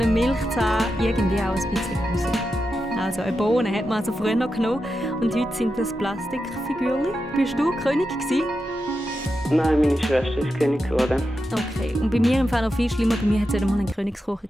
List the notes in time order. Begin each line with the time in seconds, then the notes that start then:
0.03 A#1 C#3 F3 A#3 F4 D#5 A#5 A#6, closed hi-hat
0.22 A#3 B5 B6, closed hi-hat
0.41 C#4, closed hi-hat
0.51 A#5 A#6
0.60 A#1 F4 C#5, closed hi-hat
0.67 C#5 C#6, closed hi-hat
0.73 closed hi-hat
0.80 F5, snare, closed hi-hat
0.99 A#1 F4 B4 G#5 G#6
1.18 A#1 C#4 A#5 A#6, closed hi-hat
1.37 A#3, closed hi-hat
1.57 F3 A#5 A#6, closed hi-hat
1.76 A#3 B5 B6, snare, open hi-hat
1.95 A#1 C#4 C#5, closed hi-hat
2.04 A#5 A#6
2.14 A#1 F4 F5, closed hi-hat
2.21 C#6, closed hi-hat
2.25 C#5, closed hi-hat
2.33 F5 A#5 A#6, snare, closed hi-hat
2.52 A#1 F4, closed hi-hat
2.72 C#4
2.91 A#3 A#5 A#6
3.10 D#3 F#3 B3 F#4 B5, downlifter
3.30 B3 C#5 C#6
3.49 D#4
3.59 B5 B6
3.68 F#4
3.78 D#5 D#6
3.88 F#5
4.06 F#4 A#5 A#6
4.26 D#4 B5 B6
4.45 B3
4.64 F#3 B5 B6
4.84 B3 C#5 C#6
5.03 D#4
5.12 B5 B6
5.22 F#4
5.32 D#5 D#6
5.41 F#5 B5 B6
5.61 F#4
5.80 D#4
5.99 B3 B5 B6
6.18 C#3 F3 A#3 F4 A#5 A#6
6.37 A#3 B5 B6
6.56 C#4
6.66 A#5 A#6
6.76 F4
6.85 C#5 C#6
6.95 F5
7.14 F4 G#5 G#6
7.34 C#4 A#5 A#6
7.53 A#3
7.72 F3 A#5 A#6
7.91 A#3 B5 B6
8.10 C#4
8.20 A#5 A#6
8.30 F4
8.39 C#5 C#6
8.49 F5 A#5 A#6, reverse cymbal
8.68 F4
8.88 C#4
9.06 A#3 A#5 A#6
9.26 B1 F#3, closed hi-hat, crash
9.45 B2 B3, closed hi-hat
9.64 B1 D#4, closed hi-hat
9.84 D#2 F#4, closed hi-hat
9.90 closed hi-hat
9.96 closed hi-hat
10.03 F#5, snare, closed hi-hat
10.22 B1 F#4
10.41 B2 D#4, closed hi-hat
10.51 closed hi-hat
10.60 B3, closed hi-hat
10.80 B1 F#3, closed hi-hat
10.99 A#1 B3, snare, closed hi-hat
11.09 B1
11.18 B1 D#4, closed hi-hat
11.37 F#4, closed hi-hat
11.44 B2, closed hi-hat
11.50 closed hi-hat
11.56 F#5, snare, closed hi-hat
11.61 B1
11.76 B1 F#4, closed hi-hat
11.82 closed hi-hat
11.89 closed hi-hat
11.95 B1 D#4, closed hi-hat
12.14 F#2 B3
12.24 snare
12.34 A#1 F3, closed hi-hat
12.53 A#1 A#3, closed hi-hat
12.72 A#1 C#4, closed hi-hat
12.91 A#1 F4, closed hi-hat
12.98 closed hi-hat
13.04 closed hi-hat
13.10 F5, snare, closed hi-hat
13.30 A#1 F4
13.49 A#1 C#4, closed hi-hat
13.59 closed hi-hat
13.68 A#3, closed hi-hat
13.87 A#1 F3, closed hi-hat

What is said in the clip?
ein Milchzahn irgendwie auch ein bisschen grusig. Also eine Bohne hat man also früher noch genommen und heute sind das Plastikfigürchen. Bist du König gewesen? Nein, meine Schwester ist König geworden. Okay, und bei mir im Fall noch viel schlimmer, bei mir hat es nicht einmal einen Königskochen